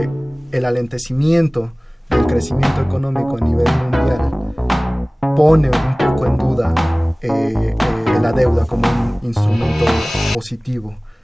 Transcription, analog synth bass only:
\new Staff \with { instrumentName = "Analog synth bass" } { \clef bass \time 4/4 \key gis \phrygian \tempo 4 = 116 r1 | cis,16 dis,8 fis,,4~ fis,,16 cis8 dis,4 cis,8 | cis,16 gis,,8 b,,4~ b,,16 cis8 gis,,4 cis,8 | cis,16 cis,8 e,4~ e,16 cis8 a,,4 gis,,8 |
gis,,16 dis,8 fis,,4~ fis,,16 gis,8 dis,4 gis,,8 | }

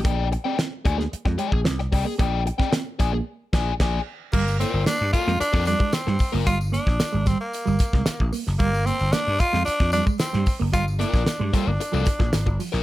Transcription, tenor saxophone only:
\new Staff \with { instrumentName = "Tenor saxophone" } { \time 4/4 \key g \minor \tempo 4 = 112 r1 | r1 | bes8 c'8 d'8 f'8 d'8 d'8 c'8. r16 | f'8 d'4 c'16 bes4.~ bes16 r8 |
bes8 c'8 d'8 f'8 d'8 d'8 c'8. r16 | f'8 d'4 c'16 d'4.~ d'16 r8 | }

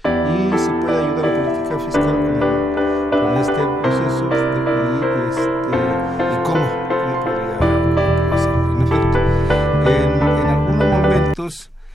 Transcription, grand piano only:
<<
  \new Staff \with { instrumentName = "Grand piano" } { \time 4/4 \key e \minor \tempo 4 = 127 << { r2. e''8 b''8~ | b''8 r2 e''16 fis''16 g''8 b''8 | r1 | r2. c'''4 |
r1 | r4. b''8 a''4 g''8 d''8 | } \\ { <e' g' d''>4 <e' g' a'>8. <e' g' d''>8. <e' g' d''>8. r8. | <d' g' b'>4 <d' g' b'>8. <d' g' b'>8. <d' g' b'>8. <d' g' b'>8. | <e' bes' c''>4 <e' bes' d''>8. <e' bes' d''>8. <e' bes' c''>8. <e' bes' c''>8. | <f' a' c''>4 <f' a' c''>8. <f' a' b'>8. <f' a' c''>8. <f' a' c''>8. |
<e' g' d''>8. <e' g' d''>8. <e' g' d''>4~ <e' g' d''>16 <e' g' a'>8 <e' g' b'>8. | <d' g' b'>8. <d' g' b'>8. <d' g' a' b'>4~ <d' g' a' b'>16 <d' g' b'>8 <d' g' b'>8. | } >> }
  \new Staff \with { instrumentName = "Grand piano" } { \clef bass \time 4/4 \key e \minor <e, e>1 | <d, d>1 | <c, c>1 | <f,, f,>1 |
e4. r2 r8 | d4. r2 r8 | }
>>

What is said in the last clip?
Y si puede ayudar la política fiscal con el con este proceso y, este y cómo cómo podría cómo podría ser en efecto en, en algunos momentos